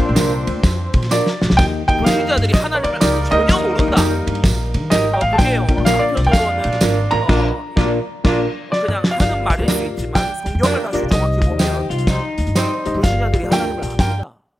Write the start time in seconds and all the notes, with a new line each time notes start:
Already playing: A#2 F3 C4 D4 C5 F5
0.00 A#3 D4 F4 A#4
0.05 A#1 D5
0.15 C2 D4 F4 A#4, snare, ride, tambourine
0.47 D2, ride
0.63 F2, kick, snare, ride, tambourine
0.94 A#2, kick, ride
1.02 snare, ride
1.11 D4 F4 A#4 D5, snare, tambourine
1.27 snare
1.42 A#1, snare
1.50 C2, snare
1.57 D#2 D#3 A#3 D#4 G4 A#4 D#5 G5, kick, snare, ride, tambourine
1.88 A#3 D#4 F#4 A#4 D#5 G5, kick, ride
1.95 D#2 G4
2.04 F2 D#4 G4 A#4 F5, snare, ride, tambourine
2.37 G2, ride
2.45 ride
2.53 A#1 G3 A#3 D#4 A#4 D#5, kick, snare, ride, tambourine
2.75 C#5
2.83 D#3 D5, ride
3.00 C#2 D#4 G4 A#4 D5, snare, ride, tambourine
3.31 D2 D#4 G4 A#4 D#5, ride
3.49 D#2 D#3 A#3 D#4 G4 A#4 D#5, kick, snare, ride, tambourine
3.79 A#3 D#4 G4 A#4 D#5, kick, ride
3.88 D#2
3.96 F2 D#4 G4 A#4, snare, ride, tambourine
4.27 G2, ride
4.35 ride
4.44 A#1, kick, snare, ride, tambourine
4.74 D#3, ride
4.90 G#1 D#4 G4 A#4 D#5, snare, ride, tambourine
5.14 G5
5.21 A1 F5, ride
5.33 A5
5.38 A#1 A#2 A#3 D4 F4 A#4 D5 G5, kick, snare, ride, tambourine
5.69 A#3 D4 F4 A#4 C#5, kick, ride
5.77 A#1 D5
5.85 D4 F4 A#4 F5, snare, ride, tambourine
5.99 D5
6.16 C2, ride
6.24 D2 G5, ride
6.31 F2 A#3 D4 F4 D5 F5, kick, snare, ride, tambourine
6.64 A#2, ride
6.72 snare, ride
6.81 G#1 D4 F4 A#4, snare, ride, tambourine
7.11 A1 D4 F4 A#4 A#5, ride
7.28 A#1 A#2 A#3 D4 F4 A#4 D5, kick, snare, crash
7.76 A#1 A#3 D4 F4 A#4 D5, kick, snare
8.24 A#1 A#3 D4 F4 A#4 D5, kick, snare, crash
8.72 D5, snare
8.88 mid tom
9.04 snare
9.11 F5
9.20 G1 G2 F4 G4 A#4 D5 F5, kick, snare, closed hi-hat, tambourine
9.50 kick, closed hi-hat
9.58 D2 F4 G4 A#4 C5
9.65 D4 F4 D5, snare, closed hi-hat, tambourine
9.70 A#4
9.98 A#1, closed hi-hat
10.15 A#3 D4 G4 D5 G5, kick, snare, closed hi-hat, tambourine
10.46 D2, closed hi-hat
10.55 F2
10.63 A#3 D4 F4 G4 A#4 D5, snare, closed hi-hat, tambourine
10.92 F2 D4 F4 G4 A#4 D5, closed hi-hat
11.03 B1
11.11 C2 C3 D#4 G4 C5 D#5, kick, snare, closed hi-hat, tambourine
11.42 kick, closed hi-hat
11.51 D#2 D#4 G4 C5 D5
11.58 D#4 G4 C5 D#5, snare, closed hi-hat, tambourine
11.90 C2 F4, closed hi-hat
11.98 closed hi-hat
12.07 G3 C4 D#4 C5, kick, snare, closed hi-hat, tambourine
12.38 D#2, closed hi-hat
12.47 G2, closed hi-hat
12.55 G3 C4 D#4 G4 C5, snare, closed hi-hat, tambourine
12.85 G2 D#4 G4 C5 D#5, closed hi-hat
12.95 F#1
13.03 G1 G2 F4 G4 A#4 D5 F5, kick, snare, closed hi-hat, tambourine
13.34 kick, closed hi-hat
13.43 D2 F4 G4 A4 D5
13.50 D4 F4 A#4 G5, snare, closed hi-hat, tambourine
13.82 A#1, closed hi-hat
13.90 closed hi-hat
13.99 G2 G3 A#3 F4 A#4 G5, kick, snare, closed hi-hat, tambourine